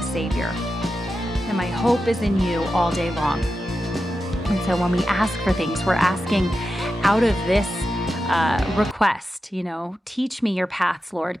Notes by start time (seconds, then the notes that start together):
Already playing: C2 C3 G3 C4 D#4 G4 C5
0.06 open hi-hat
0.30 A#1 A#2 F3 A#3 F4 A#4 D5 A5, kick, open hi-hat
0.56 D5, open hi-hat
0.82 A#4, snare, open hi-hat
1.08 A#2 F3 A#3 A4, open hi-hat
1.35 kick, open hi-hat
1.61 A#1, open hi-hat
1.76 G4, snare
1.86 F2, snare, open hi-hat
2.14 open hi-hat
2.26 kick
2.37 A#1 A#2 F3 A#3, kick, open hi-hat
2.41 A#4
2.66 D5, open hi-hat
2.91 F5, snare, open hi-hat
3.15 A#2 F3 A#3 A5, open hi-hat
3.43 kick, open hi-hat
3.68 A#1, open hi-hat
3.83 snare
3.93 F2, snare, open hi-hat
4.21 open hi-hat
4.33 kick
4.45 A#1 A#2 F3 A#3 D5, kick, open hi-hat
4.72 F5, open hi-hat
4.98 D5, snare, open hi-hat
5.22 A#2 F3 A#3 C5, open hi-hat
5.49 D5, kick, open hi-hat
5.75 A#1 F5, open hi-hat
6.01 F2 D5, snare, open hi-hat
6.27 C5, open hi-hat
6.40 kick
6.51 A#1 A#2 F3 A#3 A#4, kick, open hi-hat
6.78 D5, open hi-hat
7.04 A#4, snare, open hi-hat
7.29 A#2 F3 A#3, kick, open hi-hat
7.55 A#4, kick, open hi-hat
7.82 A#1, kick, open hi-hat
8.07 F2, snare, open hi-hat
8.33 open hi-hat
8.58 C2 G2 C3 D#4 C5, kick, ride
8.83 C3 G4 A#4, ride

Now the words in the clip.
Savior. And my hope is in you all day long. And so when we ask for things, we're asking out of this uh, request, you know, teach me your paths, Lord.